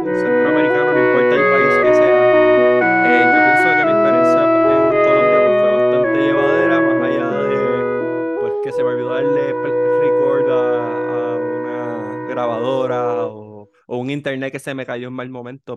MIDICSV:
0, 0, Header, 1, 5, 480
1, 0, Start_track
1, 0, Key_signature, 5, "major"
1, 0, Tempo, 895522
1, 18, Time_signature, 4, 2, 24, 8
1, 979, Tempo, 991736
1, 1459, Tempo, 1018676
1, 1939, Tempo, 1077199
1, 2419, Tempo, 1140684
1, 2899, Tempo, 1255230
1, 3379, Tempo, 1401869
1, 3859, Tempo, 1290323
1, 5757, End_track
2, 0, Start_track
2, 0, Title_t, "Clarinet"
2, 0, Program_c, 0, 71
2, 18, Note_on_c, 0, 71, 69
2, 728, Note_on_c, 0, 73, 61
2, 736, Note_off_c, 0, 71, 0
2, 977, Note_on_c, 0, 75, 69
2, 984, Note_off_c, 0, 73, 0
2, 1452, Note_off_c, 0, 75, 0
2, 1455, Note_on_c, 0, 78, 69
2, 1938, Note_on_c, 0, 76, 70
2, 1945, Note_off_c, 0, 78, 0
2, 2420, Note_on_c, 0, 75, 57
2, 2426, Note_off_c, 0, 76, 0
2, 2890, Note_on_c, 0, 73, 54
2, 2897, Note_off_c, 0, 75, 0
2, 3375, Note_off_c, 0, 73, 0
2, 3378, Note_on_c, 0, 71, 43
2, 3797, Note_off_c, 0, 71, 0
2, 3855, Note_on_c, 0, 71, 40
2, 5551, Note_off_c, 0, 71, 0
2, 5757, End_track
3, 0, Start_track
3, 0, Title_t, "Clarinet"
3, 0, Program_c, 1, 71
3, 27, Note_on_c, 1, 63, 49
3, 350, Note_off_c, 1, 63, 0
3, 494, Note_on_c, 1, 66, 54
3, 735, Note_on_c, 1, 68, 56
3, 743, Note_off_c, 1, 66, 0
3, 982, Note_on_c, 1, 66, 55
3, 989, Note_off_c, 1, 68, 0
3, 1457, Note_on_c, 1, 64, 48
3, 1464, Note_off_c, 1, 66, 0
3, 1697, Note_off_c, 1, 64, 0
3, 1699, Note_on_c, 1, 63, 43
3, 1938, Note_on_c, 1, 64, 45
3, 1945, Note_off_c, 1, 63, 0
3, 2417, Note_on_c, 1, 68, 50
3, 2423, Note_off_c, 1, 64, 0
3, 2653, Note_on_c, 1, 66, 42
3, 2659, Note_off_c, 1, 68, 0
3, 2896, Note_on_c, 1, 64, 40
3, 2902, Note_off_c, 1, 66, 0
3, 3381, Note_on_c, 1, 68, 33
3, 3386, Note_off_c, 1, 64, 0
3, 3623, Note_off_c, 1, 68, 0
3, 3859, Note_on_c, 1, 63, 30
3, 5555, Note_off_c, 1, 63, 0
3, 5757, End_track
4, 0, Start_track
4, 0, Title_t, "Alto saxophone"
4, 0, Program_c, 2, 65
4, 19, Note_on_c, 2, 54, 41
4, 142, Note_on_c, 2, 59, 43
4, 150, Note_off_c, 2, 54, 0
4, 253, Note_on_c, 2, 63, 44
4, 261, Note_off_c, 2, 59, 0
4, 375, Note_on_c, 2, 66, 46
4, 383, Note_off_c, 2, 63, 0
4, 494, Note_on_c, 2, 63, 46
4, 503, Note_off_c, 2, 66, 0
4, 611, Note_on_c, 2, 59, 41
4, 619, Note_off_c, 2, 63, 0
4, 738, Note_on_c, 2, 54, 41
4, 746, Note_off_c, 2, 59, 0
4, 862, Note_on_c, 2, 59, 36
4, 870, Note_off_c, 2, 54, 0
4, 983, Note_off_c, 2, 59, 0
4, 988, Note_on_c, 2, 63, 40
4, 1100, Note_on_c, 2, 66, 46
4, 1107, Note_off_c, 2, 63, 0
4, 1224, Note_on_c, 2, 63, 45
4, 1231, Note_off_c, 2, 66, 0
4, 1343, Note_on_c, 2, 59, 40
4, 1350, Note_off_c, 2, 63, 0
4, 1460, Note_on_c, 2, 54, 42
4, 1467, Note_off_c, 2, 59, 0
4, 1582, Note_on_c, 2, 59, 41
4, 1589, Note_off_c, 2, 54, 0
4, 1701, Note_on_c, 2, 63, 47
4, 1708, Note_off_c, 2, 59, 0
4, 1825, Note_on_c, 2, 66, 41
4, 1832, Note_off_c, 2, 63, 0
4, 1942, Note_off_c, 2, 66, 0
4, 1945, Note_on_c, 2, 56, 41
4, 2065, Note_on_c, 2, 59, 42
4, 2071, Note_off_c, 2, 56, 0
4, 2178, Note_on_c, 2, 64, 38
4, 2184, Note_off_c, 2, 59, 0
4, 2297, Note_on_c, 2, 68, 39
4, 2304, Note_off_c, 2, 64, 0
4, 2418, Note_on_c, 2, 64, 42
4, 2424, Note_off_c, 2, 68, 0
4, 2538, Note_on_c, 2, 59, 37
4, 2544, Note_off_c, 2, 64, 0
4, 2656, Note_on_c, 2, 56, 33
4, 2662, Note_off_c, 2, 59, 0
4, 2779, Note_on_c, 2, 59, 31
4, 2786, Note_off_c, 2, 56, 0
4, 2898, Note_off_c, 2, 59, 0
4, 2900, Note_on_c, 2, 64, 35
4, 3015, Note_on_c, 2, 68, 40
4, 3020, Note_off_c, 2, 64, 0
4, 3131, Note_on_c, 2, 64, 36
4, 3136, Note_off_c, 2, 68, 0
4, 3252, Note_on_c, 2, 59, 30
4, 3258, Note_off_c, 2, 64, 0
4, 3377, Note_on_c, 2, 56, 27
4, 3382, Note_off_c, 2, 59, 0
4, 3494, Note_on_c, 2, 59, 27
4, 3499, Note_off_c, 2, 56, 0
4, 3618, Note_on_c, 2, 64, 32
4, 3623, Note_off_c, 2, 59, 0
4, 3742, Note_on_c, 2, 68, 28
4, 3747, Note_off_c, 2, 64, 0
4, 3854, Note_off_c, 2, 68, 0
4, 3856, Note_on_c, 2, 71, 33
4, 5551, Note_off_c, 2, 71, 0
4, 5757, End_track
5, 0, Start_track
5, 0, Title_t, "Bass clarinet"
5, 0, Program_c, 3, 71
5, 24, Note_on_c, 3, 47, 52
5, 1922, Note_off_c, 3, 47, 0
5, 1939, Note_on_c, 3, 47, 54
5, 3686, Note_off_c, 3, 47, 0
5, 3857, Note_on_c, 3, 47, 37
5, 5553, Note_off_c, 3, 47, 0
5, 5757, End_track
0, 0, End_of_file